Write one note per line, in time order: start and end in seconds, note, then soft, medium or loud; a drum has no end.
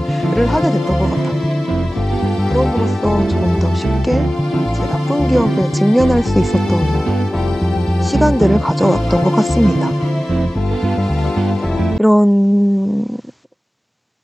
0.00 0.13 F3 medium
0.00 1.95 F3 medium
0.00 0.13 C4 medium
0.00 0.14 D4 medium
0.00 0.14 F4 medium
0.00 1.12 F4 medium
0.00 0.14 A4 medium
0.00 1.93 C5 medium
0.00 1.94 D5 medium
0.00 1.12 F5 loud
0.00 1.94 C6 medium
0.08 0.18 D3 medium
0.08 muted clean electric guitar stroke soft
0.23 0.31 D3 medium
0.23 0.44 F3 medium
0.23 0.34 F3 medium
0.23 0.44 C4 medium
0.23 0.33 C4 medium
0.23 0.44 D4 medium
0.23 0.33 E4 medium
0.23 0.44 E4 medium
0.23 0.44 A4 medium
0.35 0.53 A1 medium
0.35 muted clean electric guitar stroke soft
0.49 1.33 F3 medium
0.49 1.34 C4 medium
0.49 1.34 D4 medium
0.49 1.34 F4 medium
0.49 1.34 A4 loud
0.49 muted clean electric guitar stroke medium
0.62 0.80 D3 loud
0.77 muted clean electric guitar stroke soft
0.88 1.07 D2 loud
0.88 muted clean electric guitar stroke soft
1.04 1.14 F3 medium
1.04 1.15 C4 medium
1.04 1.15 E4 medium
1.15 1.26 D3 medium
1.15 1.28 F3 medium
1.15 1.28 C4 medium
1.15 1.95 E4 medium
1.15 1.29 E4 medium
1.15 1.95 E5 medium
1.31 1.39 D3 medium
1.31 muted clean electric guitar stroke soft
1.43 1.60 D3 medium
1.43 muted clean electric guitar stroke soft
1.57 muted clean electric guitar stroke soft
1.68 1.88 F1 medium
1.68 1.84 F3 medium
1.68 1.83 C4 medium
1.68 1.82 E4 medium
1.83 muted clean electric guitar stroke soft
1.95 2.14 G1 medium
1.95 2.28 G3 medium
1.95 2.28 B3 medium
1.95 2.28 D4 medium
1.95 2.29 F4 medium
1.95 3.01 G4 medium
1.95 4.09 G4 medium
1.95 2.29 A4 medium
1.95 3.03 B4 medium
1.95 3.03 F5 medium
1.95 3.02 G5 medium
1.95 4.09 A5 medium
1.95 muted clean electric guitar stroke soft
2.11 2.22 B3 medium
2.11 2.23 F4 medium
2.11 2.24 A4 medium
2.22 2.32 G2 loud
2.22 2.36 B3 medium
2.22 2.36 F4 medium
2.22 2.37 A4 medium
2.38 2.46 G2 medium
2.38 2.58 G3 medium
2.38 2.58 B3 medium
2.38 2.59 D4 medium
2.38 2.59 F4 medium
2.38 2.59 A4 medium
2.38 muted clean electric guitar stroke soft
2.51 2.68 D2 medium
2.64 3.02 G3 medium
2.64 3.03 B3 medium
2.64 3.04 D4 medium
2.64 3.03 F4 medium
2.64 3.03 A4 loud
2.64 muted clean electric guitar stroke medium
2.76 2.94 G2 loud
2.76 2.92 B3 medium
2.76 2.92 F4 medium
2.76 2.91 A4 medium
2.92 muted clean electric guitar stroke soft
3.02 3.21 F1 loud
3.02 3.90 G3 medium
3.02 3.90 C4 medium
3.02 3.90 E4 medium
3.02 3.90 F4 medium
3.02 4.09 A4 medium
3.02 3.91 A4 medium
3.02 4.10 E5 medium
3.02 6.22 G5 medium
3.02 4.09 A5 medium
3.02 muted clean electric guitar stroke soft
3.18 3.30 G3 medium
3.18 3.31 A3 medium
3.18 3.31 E4 medium
3.31 3.40 F2 medium
3.31 3.43 G3 soft
3.31 3.44 A3 medium
3.31 3.44 F4 medium
3.46 3.53 F2 medium
3.46 muted clean electric guitar stroke soft
3.57 3.75 F2 loud
3.57 muted clean electric guitar stroke soft
3.73 muted clean electric guitar stroke soft
3.84 4.02 C2 medium
3.84 4.00 G3 medium
3.84 3.99 A3 medium
3.84 3.98 E4 medium
3.99 muted clean electric guitar stroke soft
4.10 4.29 D2 medium
4.10 4.43 F3 medium
4.10 4.27 F3 medium
4.10 4.43 C4 medium
4.10 4.26 C4 medium
4.10 4.43 D4 medium
4.10 4.25 E4 medium
4.10 6.23 F4 medium
4.10 4.43 F4 medium
4.10 5.43 F4 medium
4.10 4.44 A4 medium
4.10 6.23 D5 medium
4.10 5.43 F5 medium
4.10 6.23 C6 medium
4.27 muted clean electric guitar stroke soft
4.38 4.48 D3 loud
4.38 muted clean electric guitar stroke soft
4.52 4.61 D3 medium
4.52 4.73 F3 medium
4.52 4.63 F3 medium
4.52 4.73 C4 medium
4.52 4.63 C4 medium
4.52 4.73 D4 medium
4.52 4.62 E4 medium
4.52 4.74 E4 medium
4.52 4.74 A4 medium
4.65 4.82 A1 medium
4.79 5.63 F3 medium
4.79 5.63 C4 medium
4.79 5.63 D4 medium
4.79 5.64 F4 medium
4.79 5.64 A4 medium
4.79 muted clean electric guitar stroke medium
4.93 5.10 D3 medium
5.06 muted clean electric guitar stroke soft
5.18 5.37 D2 medium
5.18 muted clean electric guitar stroke soft
5.33 5.45 F3 medium
5.33 5.46 C4 medium
5.33 5.46 E4 medium
5.45 5.55 D3 medium
5.45 5.58 F3 medium
5.45 5.59 C4 medium
5.45 5.59 E4 medium
5.45 6.24 G4 medium
5.45 6.24 G5 medium
5.60 5.68 D3 medium
5.60 muted clean electric guitar stroke soft
5.73 5.90 D3 medium
5.73 muted clean electric guitar stroke soft
5.88 muted clean electric guitar stroke soft
5.99 6.17 F1 medium
5.99 6.14 F3 medium
5.99 6.14 C4 medium
5.99 6.13 E4 medium
6.15 muted clean electric guitar stroke soft
6.25 6.44 G1 medium
6.25 6.58 G3 medium
6.25 6.58 B3 medium
6.25 6.58 D4 medium
6.25 6.58 F4 medium
6.25 8.39 G4 medium
6.25 7.31 A4 medium
6.25 6.58 A4 medium
6.25 7.32 B4 medium
6.25 8.39 G5 medium
6.25 7.31 A5 medium
6.25 7.32 A5 medium
6.25 muted clean electric guitar stroke soft
6.41 6.52 B3 medium
6.41 6.52 F4 medium
6.41 6.53 A4 medium
6.53 6.63 G2 loud
6.53 6.65 B3 medium
6.53 6.66 F4 medium
6.53 6.66 A4 medium
6.66 6.76 G2 medium
6.66 6.87 G3 medium
6.66 6.88 B3 medium
6.66 6.88 D4 medium
6.66 6.88 F4 medium
6.66 6.88 G4 medium
6.81 6.98 D2 medium
6.93 7.31 G3 medium
6.93 7.33 B3 medium
6.93 7.33 D4 medium
6.93 7.32 F4 medium
6.93 7.32 A4 medium
6.93 muted clean electric guitar stroke soft
7.06 7.25 G2 loud
7.06 7.22 B3 medium
7.06 7.21 F4 medium
7.06 7.19 A4 medium
7.21 muted clean electric guitar stroke soft
7.32 7.51 F1 loud
7.32 8.20 G3 medium
7.32 8.20 C4 medium
7.32 8.20 E4 medium
7.32 8.20 F4 medium
7.32 8.40 G4 medium
7.32 8.20 A4 loud
7.32 10.52 C5 medium
7.32 8.39 G5 medium
7.32 8.39 A5 medium
7.32 muted clean electric guitar stroke soft
7.49 muted clean electric guitar stroke soft
7.62 7.71 F2 medium
7.76 7.83 F2 medium
7.76 muted clean electric guitar stroke soft
7.87 8.05 F2 medium
7.87 muted clean electric guitar stroke soft
8.03 muted clean electric guitar stroke soft
8.14 8.31 C2 medium
8.14 8.30 G3 medium
8.14 8.29 A3 medium
8.14 8.28 E4 medium
8.29 muted clean electric guitar stroke soft
8.40 8.58 D2 loud
8.40 8.73 F3 medium
8.40 8.56 F3 medium
8.40 10.53 F3 medium
8.40 8.73 C4 medium
8.40 8.55 C4 medium
8.40 8.73 D4 medium
8.40 8.55 E4 medium
8.40 8.73 F4 medium
8.40 9.99 F4 medium
8.40 8.73 A4 medium
8.40 10.54 D5 medium
8.40 9.99 F5 medium
8.40 10.53 C6 medium
8.56 muted clean electric guitar stroke soft
8.68 8.78 D3 medium
8.68 muted clean electric guitar stroke soft
8.81 8.91 D3 medium
8.81 9.02 F3 medium
8.81 8.94 F3 medium
8.81 9.03 C4 medium
8.81 8.93 C4 medium
8.81 9.03 D4 medium
8.81 9.03 E4 medium
8.81 8.93 E4 medium
8.81 9.03 A4 medium
8.95 9.12 A1 loud
9.08 9.93 F3 medium
9.08 9.93 C4 medium
9.08 9.93 D4 medium
9.08 9.93 F4 medium
9.08 9.93 A4 medium
9.08 muted clean electric guitar stroke medium
9.22 9.39 D3 medium
9.37 muted clean electric guitar stroke medium
9.49 9.66 D2 loud
9.49 muted clean electric guitar stroke soft
9.64 9.74 F3 medium
9.64 9.75 C4 medium
9.64 9.76 E4 medium
9.75 9.85 D3 loud
9.75 9.88 F3 medium
9.75 9.88 C4 medium
9.75 9.88 E4 medium
9.91 9.98 D3 medium
9.91 muted clean electric guitar stroke soft
10.02 10.20 D3 medium
10.02 10.55 E4 medium
10.02 10.55 E5 medium
10.02 muted clean electric guitar stroke soft
10.18 muted clean electric guitar stroke soft
10.29 10.46 F1 medium
10.29 10.45 F3 medium
10.29 10.45 C4 medium
10.29 10.44 E4 medium
10.45 muted clean electric guitar stroke soft
10.55 10.73 G1 medium
10.55 10.88 G3 medium
10.55 10.88 B3 medium
10.55 10.88 D4 medium
10.55 11.61 F4 medium
10.55 10.88 F4 medium
10.55 11.98 G4 medium
10.55 10.88 A4 medium
10.55 11.62 B4 medium
10.55 11.61 F5 medium
10.55 11.98 G5 medium
10.55 11.98 A5 medium
10.55 muted clean electric guitar stroke soft
10.71 10.82 B3 medium
10.71 10.83 F4 medium
10.71 10.84 A4 medium
10.83 10.92 G2 medium
10.83 10.96 B3 medium
10.83 10.96 F4 medium
10.83 10.96 A4 medium
10.97 11.05 G2 medium
10.97 11.18 G3 medium
10.97 11.18 B3 medium
10.97 11.18 D4 medium
10.97 11.18 F4 medium
10.97 11.18 A4 medium
11.09 11.27 D2 medium
11.24 11.61 G3 medium
11.24 11.63 B3 medium
11.24 11.63 D4 medium
11.24 11.62 F4 medium
11.24 11.62 A4 medium
11.24 muted clean electric guitar stroke soft
11.36 11.54 G2 medium
11.36 11.52 B3 medium
11.36 11.52 F4 medium
11.36 11.51 A4 loud
11.52 muted clean electric guitar stroke soft
11.62 11.73 F1 medium
11.62 11.98 G3 medium
11.62 11.98 C4 medium
11.62 11.98 E4 medium
11.62 11.98 F4 medium
11.62 11.98 A4 medium
11.62 11.98 E5 medium
11.62 muted clean electric guitar stroke soft
11.78 11.87 F2 medium
11.78 11.89 A3 medium
11.78 11.90 E4 medium
11.78 11.91 G4 medium
11.90 11.98 F1 loud
11.90 11.98 A3 medium
11.90 11.98 E4 medium
11.90 11.98 A4 medium